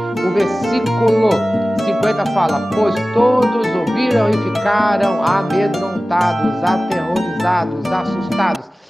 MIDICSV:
0, 0, Header, 1, 4, 480
1, 0, Start_track
1, 0, Tempo, 465116
1, 1362, Time_signature, 7, 3, 24, 8
1, 8833, End_track
2, 0, Start_track
2, 0, Title_t, "Bouzouki"
2, 0, Program_c, 0, 25
2, 0, Note_on_c, 0, 70, 89
2, 127, Note_off_c, 0, 70, 0
2, 172, Note_on_c, 0, 69, 79
2, 410, Note_on_c, 0, 67, 86
2, 414, Note_off_c, 0, 69, 0
2, 630, Note_off_c, 0, 67, 0
2, 657, Note_on_c, 0, 69, 74
2, 885, Note_off_c, 0, 69, 0
2, 889, Note_on_c, 0, 70, 92
2, 1110, Note_off_c, 0, 70, 0
2, 1114, Note_on_c, 0, 73, 84
2, 1341, Note_off_c, 0, 73, 0
2, 1352, Note_on_c, 0, 76, 99
2, 1831, Note_off_c, 0, 76, 0
2, 1843, Note_on_c, 0, 76, 99
2, 2066, Note_off_c, 0, 76, 0
2, 2094, Note_on_c, 0, 77, 111
2, 2326, Note_off_c, 0, 77, 0
2, 2330, Note_on_c, 0, 79, 94
2, 2550, Note_off_c, 0, 79, 0
2, 2568, Note_on_c, 0, 77, 101
2, 2789, Note_off_c, 0, 77, 0
2, 2807, Note_on_c, 0, 76, 79
2, 3029, Note_off_c, 0, 76, 0
2, 3059, Note_on_c, 0, 73, 93
2, 3498, Note_off_c, 0, 73, 0
2, 3531, Note_on_c, 0, 70, 84
2, 3748, Note_off_c, 0, 70, 0
2, 3752, Note_on_c, 0, 69, 93
2, 3981, Note_off_c, 0, 69, 0
2, 3992, Note_on_c, 0, 70, 78
2, 4220, Note_off_c, 0, 70, 0
2, 4238, Note_on_c, 0, 73, 95
2, 4461, Note_off_c, 0, 73, 0
2, 4465, Note_on_c, 0, 74, 79
2, 4697, Note_on_c, 0, 76, 94
2, 4722, Note_off_c, 0, 74, 0
2, 5181, Note_off_c, 0, 76, 0
2, 5193, Note_on_c, 0, 76, 90
2, 5421, Note_off_c, 0, 76, 0
2, 5436, Note_on_c, 0, 77, 93
2, 5674, Note_off_c, 0, 77, 0
2, 5678, Note_on_c, 0, 79, 78
2, 5918, Note_off_c, 0, 79, 0
2, 5922, Note_on_c, 0, 77, 92
2, 6146, Note_off_c, 0, 77, 0
2, 6407, Note_on_c, 0, 79, 86
2, 6868, Note_off_c, 0, 79, 0
2, 6880, Note_on_c, 0, 79, 84
2, 7129, Note_off_c, 0, 79, 0
2, 7136, Note_on_c, 0, 81, 101
2, 7353, Note_off_c, 0, 81, 0
2, 7389, Note_on_c, 0, 82, 93
2, 7623, Note_off_c, 0, 82, 0
2, 7633, Note_on_c, 0, 81, 89
2, 7843, Note_off_c, 0, 81, 0
2, 8101, Note_on_c, 0, 74, 91
2, 8540, Note_off_c, 0, 74, 0
2, 8583, Note_on_c, 0, 74, 89
2, 8798, Note_off_c, 0, 74, 0
2, 8833, End_track
3, 0, Start_track
3, 0, Title_t, "Accordion"
3, 0, Program_c, 1, 21
3, 0, Note_on_c, 1, 65, 83
3, 129, Note_off_c, 1, 65, 0
3, 184, Note_on_c, 1, 65, 75
3, 397, Note_off_c, 1, 65, 0
3, 410, Note_on_c, 1, 62, 74
3, 630, Note_off_c, 1, 62, 0
3, 653, Note_on_c, 1, 65, 76
3, 871, Note_off_c, 1, 65, 0
3, 889, Note_on_c, 1, 65, 82
3, 1109, Note_off_c, 1, 65, 0
3, 1129, Note_on_c, 1, 69, 78
3, 1349, Note_off_c, 1, 69, 0
3, 1372, Note_on_c, 1, 70, 85
3, 1814, Note_off_c, 1, 70, 0
3, 1853, Note_on_c, 1, 73, 89
3, 2071, Note_off_c, 1, 73, 0
3, 2094, Note_on_c, 1, 74, 90
3, 2312, Note_off_c, 1, 74, 0
3, 2330, Note_on_c, 1, 76, 90
3, 2550, Note_off_c, 1, 76, 0
3, 2577, Note_on_c, 1, 74, 95
3, 2793, Note_off_c, 1, 74, 0
3, 2805, Note_on_c, 1, 73, 80
3, 3027, Note_off_c, 1, 73, 0
3, 3041, Note_on_c, 1, 69, 87
3, 3488, Note_off_c, 1, 69, 0
3, 3508, Note_on_c, 1, 67, 77
3, 3738, Note_off_c, 1, 67, 0
3, 3755, Note_on_c, 1, 64, 76
3, 3982, Note_off_c, 1, 64, 0
3, 4011, Note_on_c, 1, 67, 69
3, 4230, Note_off_c, 1, 67, 0
3, 4255, Note_on_c, 1, 69, 81
3, 4473, Note_off_c, 1, 69, 0
3, 4500, Note_on_c, 1, 70, 73
3, 4710, Note_off_c, 1, 70, 0
3, 4726, Note_on_c, 1, 70, 82
3, 5171, Note_off_c, 1, 70, 0
3, 5199, Note_on_c, 1, 73, 72
3, 5423, Note_on_c, 1, 74, 77
3, 5424, Note_off_c, 1, 73, 0
3, 5656, Note_off_c, 1, 74, 0
3, 5664, Note_on_c, 1, 76, 75
3, 5896, Note_off_c, 1, 76, 0
3, 5926, Note_on_c, 1, 74, 71
3, 6148, Note_off_c, 1, 74, 0
3, 6405, Note_on_c, 1, 76, 74
3, 6851, Note_off_c, 1, 76, 0
3, 6879, Note_on_c, 1, 76, 75
3, 7104, Note_off_c, 1, 76, 0
3, 7128, Note_on_c, 1, 76, 78
3, 7349, Note_off_c, 1, 76, 0
3, 7395, Note_on_c, 1, 79, 85
3, 7604, Note_off_c, 1, 79, 0
3, 7635, Note_on_c, 1, 76, 80
3, 7844, Note_off_c, 1, 76, 0
3, 8101, Note_on_c, 1, 70, 82
3, 8540, Note_off_c, 1, 70, 0
3, 8578, Note_on_c, 1, 70, 75
3, 8793, Note_off_c, 1, 70, 0
3, 8833, End_track
4, 0, Start_track
4, 0, Title_t, "Steel-string acoustic guitar"
4, 0, Program_c, 2, 25
4, 0, Note_on_c, 2, 46, 71
4, 0, Note_on_c, 2, 58, 50
4, 0, Note_on_c, 2, 62, 47
4, 0, Note_on_c, 2, 65, 61
4, 138, Note_off_c, 2, 58, 0
4, 139, Note_off_c, 2, 62, 0
4, 145, Note_off_c, 2, 46, 0
4, 147, Note_off_c, 2, 65, 0
4, 149, Note_on_c, 2, 58, 45
4, 153, Note_on_c, 2, 62, 45
4, 159, Note_on_c, 2, 65, 55
4, 393, Note_on_c, 2, 41, 74
4, 539, Note_off_c, 2, 58, 0
4, 540, Note_off_c, 2, 62, 0
4, 545, Note_off_c, 2, 65, 0
4, 632, Note_on_c, 2, 58, 51
4, 633, Note_on_c, 2, 62, 44
4, 640, Note_on_c, 2, 65, 57
4, 863, Note_off_c, 2, 41, 0
4, 863, Note_on_c, 2, 46, 65
4, 1019, Note_off_c, 2, 62, 0
4, 1021, Note_off_c, 2, 58, 0
4, 1025, Note_off_c, 2, 65, 0
4, 1104, Note_on_c, 2, 58, 52
4, 1109, Note_on_c, 2, 62, 43
4, 1119, Note_on_c, 2, 65, 54
4, 1304, Note_off_c, 2, 58, 0
4, 1304, Note_off_c, 2, 62, 0
4, 1312, Note_off_c, 2, 65, 0
4, 1338, Note_off_c, 2, 46, 0
4, 1346, Note_on_c, 2, 43, 65
4, 1581, Note_on_c, 2, 58, 52
4, 1590, Note_on_c, 2, 62, 49
4, 1598, Note_on_c, 2, 67, 57
4, 1811, Note_off_c, 2, 58, 0
4, 1818, Note_off_c, 2, 62, 0
4, 1819, Note_off_c, 2, 43, 0
4, 1820, Note_off_c, 2, 67, 0
4, 1823, Note_on_c, 2, 58, 49
4, 1830, Note_on_c, 2, 62, 46
4, 1833, Note_on_c, 2, 67, 51
4, 2062, Note_on_c, 2, 50, 69
4, 2215, Note_off_c, 2, 58, 0
4, 2219, Note_off_c, 2, 62, 0
4, 2221, Note_off_c, 2, 67, 0
4, 2314, Note_on_c, 2, 58, 51
4, 2316, Note_on_c, 2, 62, 46
4, 2320, Note_on_c, 2, 67, 58
4, 2538, Note_off_c, 2, 50, 0
4, 2561, Note_on_c, 2, 43, 62
4, 2701, Note_off_c, 2, 62, 0
4, 2702, Note_off_c, 2, 58, 0
4, 2705, Note_off_c, 2, 67, 0
4, 2789, Note_on_c, 2, 58, 46
4, 2795, Note_on_c, 2, 62, 44
4, 2797, Note_on_c, 2, 67, 52
4, 2987, Note_off_c, 2, 58, 0
4, 2989, Note_off_c, 2, 62, 0
4, 2991, Note_off_c, 2, 67, 0
4, 3028, Note_off_c, 2, 43, 0
4, 3029, Note_on_c, 2, 45, 68
4, 3272, Note_on_c, 2, 57, 54
4, 3281, Note_on_c, 2, 61, 47
4, 3288, Note_on_c, 2, 64, 60
4, 3490, Note_off_c, 2, 57, 0
4, 3490, Note_off_c, 2, 61, 0
4, 3500, Note_off_c, 2, 64, 0
4, 3501, Note_off_c, 2, 45, 0
4, 3502, Note_on_c, 2, 57, 51
4, 3503, Note_on_c, 2, 61, 44
4, 3512, Note_on_c, 2, 64, 54
4, 3754, Note_on_c, 2, 40, 70
4, 3894, Note_off_c, 2, 61, 0
4, 3895, Note_off_c, 2, 57, 0
4, 3900, Note_off_c, 2, 64, 0
4, 3993, Note_on_c, 2, 57, 49
4, 3994, Note_on_c, 2, 61, 47
4, 3999, Note_on_c, 2, 64, 51
4, 4224, Note_off_c, 2, 40, 0
4, 4239, Note_on_c, 2, 45, 64
4, 4380, Note_off_c, 2, 61, 0
4, 4382, Note_off_c, 2, 57, 0
4, 4384, Note_off_c, 2, 64, 0
4, 4469, Note_on_c, 2, 57, 49
4, 4474, Note_on_c, 2, 61, 43
4, 4476, Note_on_c, 2, 64, 56
4, 4667, Note_off_c, 2, 57, 0
4, 4667, Note_off_c, 2, 61, 0
4, 4671, Note_off_c, 2, 64, 0
4, 4707, Note_off_c, 2, 45, 0
4, 4708, Note_on_c, 2, 43, 63
4, 4942, Note_on_c, 2, 58, 48
4, 4948, Note_on_c, 2, 62, 44
4, 4952, Note_on_c, 2, 67, 55
4, 5171, Note_off_c, 2, 58, 0
4, 5174, Note_off_c, 2, 62, 0
4, 5178, Note_off_c, 2, 67, 0
4, 5181, Note_off_c, 2, 43, 0
4, 5182, Note_on_c, 2, 58, 50
4, 5187, Note_on_c, 2, 62, 40
4, 5191, Note_on_c, 2, 67, 51
4, 5438, Note_on_c, 2, 50, 68
4, 5575, Note_off_c, 2, 58, 0
4, 5577, Note_off_c, 2, 62, 0
4, 5580, Note_off_c, 2, 67, 0
4, 5668, Note_on_c, 2, 58, 50
4, 5674, Note_on_c, 2, 67, 54
4, 5676, Note_on_c, 2, 62, 45
4, 5906, Note_off_c, 2, 50, 0
4, 5914, Note_on_c, 2, 43, 66
4, 6058, Note_off_c, 2, 58, 0
4, 6061, Note_off_c, 2, 67, 0
4, 6063, Note_off_c, 2, 62, 0
4, 6141, Note_on_c, 2, 58, 48
4, 6145, Note_on_c, 2, 62, 44
4, 6151, Note_on_c, 2, 67, 54
4, 6342, Note_off_c, 2, 58, 0
4, 6344, Note_off_c, 2, 62, 0
4, 6348, Note_off_c, 2, 67, 0
4, 6384, Note_off_c, 2, 43, 0
4, 6386, Note_on_c, 2, 45, 70
4, 6638, Note_on_c, 2, 57, 55
4, 6644, Note_on_c, 2, 61, 47
4, 6644, Note_on_c, 2, 64, 61
4, 6860, Note_off_c, 2, 45, 0
4, 6869, Note_off_c, 2, 57, 0
4, 6874, Note_off_c, 2, 61, 0
4, 6877, Note_off_c, 2, 64, 0
4, 6882, Note_on_c, 2, 57, 52
4, 6885, Note_on_c, 2, 61, 43
4, 6892, Note_on_c, 2, 64, 54
4, 7132, Note_on_c, 2, 40, 68
4, 7267, Note_off_c, 2, 57, 0
4, 7269, Note_off_c, 2, 61, 0
4, 7271, Note_off_c, 2, 64, 0
4, 7364, Note_on_c, 2, 57, 53
4, 7368, Note_on_c, 2, 61, 43
4, 7375, Note_on_c, 2, 64, 56
4, 7594, Note_off_c, 2, 40, 0
4, 7602, Note_on_c, 2, 45, 61
4, 7748, Note_off_c, 2, 57, 0
4, 7751, Note_off_c, 2, 61, 0
4, 7753, Note_off_c, 2, 64, 0
4, 7837, Note_on_c, 2, 57, 49
4, 7839, Note_on_c, 2, 61, 46
4, 7845, Note_on_c, 2, 64, 56
4, 8032, Note_off_c, 2, 57, 0
4, 8032, Note_off_c, 2, 61, 0
4, 8037, Note_off_c, 2, 64, 0
4, 8069, Note_off_c, 2, 45, 0
4, 8089, Note_on_c, 2, 40, 69
4, 8314, Note_on_c, 2, 55, 53
4, 8318, Note_on_c, 2, 58, 48
4, 8321, Note_on_c, 2, 64, 58
4, 8539, Note_off_c, 2, 55, 0
4, 8550, Note_off_c, 2, 58, 0
4, 8551, Note_off_c, 2, 64, 0
4, 8552, Note_on_c, 2, 55, 51
4, 8553, Note_off_c, 2, 40, 0
4, 8561, Note_on_c, 2, 58, 49
4, 8567, Note_on_c, 2, 64, 54
4, 8833, Note_off_c, 2, 55, 0
4, 8833, Note_off_c, 2, 58, 0
4, 8833, Note_off_c, 2, 64, 0
4, 8833, End_track
0, 0, End_of_file